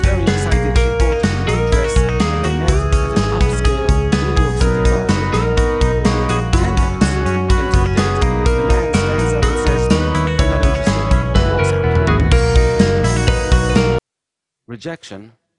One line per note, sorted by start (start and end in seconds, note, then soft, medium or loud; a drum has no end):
0.00 0.24 F#1 medium
0.00 1.75 F#3 medium
0.00 0.57 C#4 soft
0.00 0.32 F#4 medium
0.00 1.23 F#4 medium
0.00 kick medium
0.04 closed hi-hat medium
0.27 0.48 F#1 medium
0.27 0.51 B3 medium
0.27 0.76 G#4 medium
0.27 snare loud
0.27 closed hi-hat medium
0.51 1.13 B1 medium
0.51 0.75 A#3 medium
0.51 kick medium
0.51 closed hi-hat medium
0.76 2.20 A#3 medium
0.76 1.21 A#4 medium
0.76 kick loud
0.76 closed hi-hat medium
1.00 1.12 C#4 medium
1.00 kick medium
1.00 closed hi-hat medium
1.12 1.47 D#4 soft
1.23 1.44 F#1 medium
1.23 1.72 F#4 medium
1.23 snare loud
1.23 closed hi-hat medium
1.48 1.79 A#1 medium
1.48 1.96 D#4 medium
1.48 2.20 A#4 loud
1.48 closed hi-hat medium
1.72 1.84 E4 medium
1.72 kick medium
1.72 closed hi-hat medium
1.84 2.43 F#4 soft
1.96 2.17 B1 medium
1.96 2.09 C#4 medium
1.96 kick medium
1.96 closed hi-hat medium
2.09 2.73 D#4 soft
2.20 2.41 D#2 medium
2.20 2.73 A#3 medium
2.20 2.45 G#4 medium
2.20 snare loud
2.20 closed hi-hat medium
2.44 2.65 D#2 medium
2.44 2.69 F#4 medium
2.44 2.73 F#4 medium
2.44 closed hi-hat medium
2.68 3.09 C#2 medium
2.68 4.60 E3 medium
2.68 4.12 G#4 medium
2.68 kick loud
2.68 closed hi-hat medium
2.92 3.40 C#4 medium
2.92 kick medium
2.92 closed hi-hat medium
3.16 3.37 G#1 medium
3.16 3.63 G#4 medium
3.16 snare medium
3.16 closed hi-hat medium
3.41 3.71 B1 medium
3.41 3.53 B3 medium
3.41 kick medium
3.41 snare soft
3.41 closed hi-hat medium
3.53 3.87 C#4 soft
3.65 4.35 G#4 medium
3.65 kick medium
3.65 closed hi-hat medium
3.88 4.09 C#2 medium
3.88 4.66 C#4 soft
3.88 kick medium
3.88 closed hi-hat medium
4.12 4.34 C#2 medium
4.12 6.05 B3 medium
4.12 4.61 G#4 medium
4.12 snare loud
4.12 closed hi-hat medium
4.36 4.58 B1 medium
4.36 4.66 G#4 medium
4.36 kick medium
4.36 open hi-hat medium
4.60 5.02 B1 medium
4.60 6.53 F#3 medium
4.60 4.95 B3 medium
4.60 4.96 D#4 medium
4.60 4.96 A#4 medium
4.60 5.06 A#4 medium
4.60 kick loud
4.60 closed hi-hat medium
4.85 5.32 D#4 medium
4.85 kick medium
4.85 closed hi-hat medium
5.08 5.29 F#1 medium
5.08 5.43 B3 medium
5.08 5.44 D#4 medium
5.08 5.57 F#4 medium
5.08 5.44 B4 medium
5.08 snare loud
5.08 closed hi-hat medium
5.33 5.64 A#1 medium
5.33 5.80 D#4 soft
5.33 6.04 A#4 medium
5.33 snare soft
5.33 closed hi-hat medium
5.57 5.92 B3 medium
5.57 5.92 D#4 medium
5.57 6.29 F#4 medium
5.57 5.92 A#4 medium
5.57 kick medium
5.57 closed hi-hat medium
5.81 6.02 B1 medium
5.81 6.58 D#4 medium
5.81 kick medium
5.81 closed hi-hat medium
6.04 6.26 B1 loud
6.04 6.58 A#3 medium
6.04 6.40 B3 medium
6.04 6.40 D#4 medium
6.04 6.30 G#4 medium
6.04 6.40 C#5 medium
6.04 snare loud
6.04 closed hi-hat medium
6.29 6.50 A#1 medium
6.29 7.01 F#4 medium
6.29 6.37 G#4 medium
6.29 closed hi-hat medium
6.53 6.94 F#1 medium
6.53 10.03 F#3 medium
6.53 6.88 C#4 medium
6.53 6.88 F#4 medium
6.53 8.03 F#4 medium
6.53 6.89 B4 medium
6.53 kick loud
6.53 closed hi-hat medium
6.77 7.24 C#4 medium
6.77 kick medium
6.77 closed hi-hat medium
7.00 7.22 C#2 medium
7.00 7.36 C#4 medium
7.00 7.36 F#4 medium
7.00 7.49 F#4 medium
7.00 7.36 G#4 medium
7.00 snare loud
7.00 closed hi-hat medium
7.25 7.56 F#2 medium
7.25 7.73 C#4 medium
7.25 closed hi-hat medium
7.48 7.84 C#4 medium
7.48 7.84 F#4 medium
7.48 8.93 F#4 medium
7.48 7.85 B4 medium
7.48 kick medium
7.48 closed hi-hat medium
7.73 7.94 F#1 medium
7.73 7.86 B3 medium
7.73 kick medium
7.73 closed hi-hat medium
7.86 8.27 C#4 medium
7.97 8.18 F#1 medium
7.97 8.21 B3 medium
7.97 8.22 C#4 medium
7.97 8.22 F#4 medium
7.97 8.22 G#4 medium
7.97 8.46 G#4 medium
7.97 snare loud
7.97 closed hi-hat medium
8.21 8.84 B1 medium
8.21 8.44 A#3 medium
8.21 8.80 B3 medium
8.21 8.80 D#4 medium
8.21 8.80 A#4 medium
8.21 kick loud
8.21 closed hi-hat medium
8.45 9.90 A#3 medium
8.45 8.93 A#4 medium
8.45 kick loud
8.45 closed hi-hat medium
8.70 9.17 D#4 medium
8.70 kick medium
8.70 closed hi-hat medium
8.94 9.15 F#1 medium
8.94 9.29 B3 medium
8.94 9.29 D#4 medium
8.94 9.41 F#4 medium
8.94 9.30 F#4 medium
8.94 9.42 A#4 medium
8.94 snare loud
8.94 closed hi-hat medium
9.18 9.49 A#1 medium
9.18 9.65 D#4 medium
9.18 closed hi-hat medium
9.42 9.77 B3 medium
9.42 9.77 D#4 medium
9.42 10.14 F#4 medium
9.42 9.91 A#4 loud
9.42 9.78 A#4 medium
9.42 kick medium
9.42 closed hi-hat medium
9.66 9.87 B1 medium
9.66 10.44 D#4 medium
9.66 kick medium
9.66 closed hi-hat medium
9.90 10.11 D#2 medium
9.90 10.25 B3 medium
9.90 10.26 D#4 medium
9.90 10.41 B4 loud
9.90 10.26 C#5 medium
9.90 snare loud
9.90 closed hi-hat medium
10.15 10.35 D#2 medium
10.15 10.27 E4 medium
10.15 closed hi-hat medium
10.27 10.44 F#4 medium
10.38 10.80 C#2 medium
10.38 11.34 E3 medium
10.38 10.74 C#4 medium
10.38 10.74 E4 medium
10.38 10.74 B4 medium
10.38 11.35 C#5 medium
10.38 kick loud
10.38 closed hi-hat loud
10.63 10.75 B3 medium
10.63 kick medium
10.63 closed hi-hat medium
10.75 11.10 C#4 soft
10.87 11.08 G#1 medium
10.87 11.22 C#4 medium
10.87 11.22 E4 medium
10.87 11.40 G#4 medium
10.87 11.22 B4 medium
10.87 snare loud
10.87 closed hi-hat medium
11.11 11.32 B1 medium
11.11 11.40 C#4 medium
11.11 kick medium
11.11 closed hi-hat medium
11.34 11.56 F#1 medium
11.34 12.36 E3 medium
11.34 11.70 E4 medium
11.34 11.70 F#4 medium
11.34 12.03 B4 medium
11.34 11.70 B4 medium
11.34 kick medium
11.34 snare medium
11.59 11.80 F#1 medium
11.59 12.37 C#4 medium
11.59 12.08 A#4 loud
11.83 12.04 E1 medium
11.83 12.31 B3 medium
11.83 12.18 E4 medium
11.83 12.18 F#4 medium
11.83 12.18 B4 medium
11.95 mid tom medium
12.07 12.28 G#1 medium
12.07 13.04 F#4 medium
12.07 12.15 G#4 medium
12.07 floor tom medium
12.20 floor tom medium
12.32 12.73 B1 loud
12.32 13.98 D#3 medium
12.32 13.98 F#3 medium
12.32 12.79 A#3 medium
12.32 13.98 F#4 medium
12.32 13.00 A#4 loud
12.32 kick loud
12.32 crash loud
12.56 13.27 D#4 medium
12.56 kick medium
12.56 hi-hat pedal medium
12.56 open hi-hat medium
12.79 13.00 F#1 medium
12.79 13.75 A#3 medium
12.79 snare loud
12.79 hi-hat pedal medium
12.79 open hi-hat medium
13.03 13.34 A#1 medium
13.03 13.16 E4 medium
13.03 snare soft
13.03 hi-hat pedal medium
13.03 open hi-hat medium
13.16 13.51 F#4 medium
13.28 13.98 D#4 medium
13.28 13.69 B4 loud
13.28 kick loud
13.28 hi-hat pedal medium
13.28 open hi-hat medium
13.52 13.72 B1 loud
13.52 13.98 F#4 medium
13.52 kick medium
13.52 hi-hat pedal medium
13.52 open hi-hat medium
13.70 13.76 B4 medium
13.75 13.96 B1 medium
13.75 13.98 A#3 medium
13.75 13.98 A#4 loud
13.75 snare loud
13.75 hi-hat pedal medium
13.75 open hi-hat medium